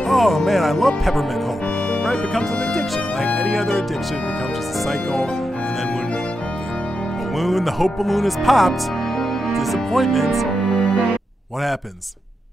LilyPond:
<<
  \new Staff \with { instrumentName = "Violin" } { \time 6/8 \key g \minor \tempo 4. = 76 bes'4. g'8 r4 | \key ees \major d''4 ees''8 f''4 ees''8 | aes''4 d''8 ees''4. | f''4 g''8 aes''4 f''8 |
ees''4. r4. | g'4. g'4. | g'4. b'4. | }
  \new Staff \with { instrumentName = "Violin" } { \time 6/8 \key g \minor bes4. bes4. | \key ees \major bes4. c'4. | d'4. ees'4. | c'4. d'4. |
ees'2~ ees'8 r8 | ees'2. | d'4. b4. | }
  \new Staff \with { instrumentName = "Grand piano" } { \time 6/8 \key g \minor g,8 d8 bes8 g'8 d'8 bes8 | \key ees \major g,8 bes8 <ees' bes'>8 aes,8 aes8 <ees' c''>8 | bes,8 f8 <d' bes'>8 ees,8 g8 <ees' bes'>8 | aes,8 f8 <c' c''>8 bes,8 f8 <d' bes'>8 |
ees,8 bes,8 g8 bes'8 ees'8 g8 | ees,8 bes,8 g8 ees'8 bes'8 ees'8 | g,8 g8 <d' bes'>8 g,8 g8 <f' b'>8 | }
  \new Staff \with { instrumentName = "Cello" } { \clef bass \time 6/8 \key g \minor g8 f8 ees8 d4. | \key ees \major ees2. | f4. g4. | f4. f4. |
g2~ g8 r8 | r8 ees'8 c'8 bes8 c'8 bes8 | bes8 c'8 bes8 g4 bes8 | }
>>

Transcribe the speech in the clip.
Oh man, I love peppermint hope. Right, becomes an addiction, like any other addiction. It becomes just a cycle, and then when the balloon, the hope balloon, is popped, disappointments. What happens?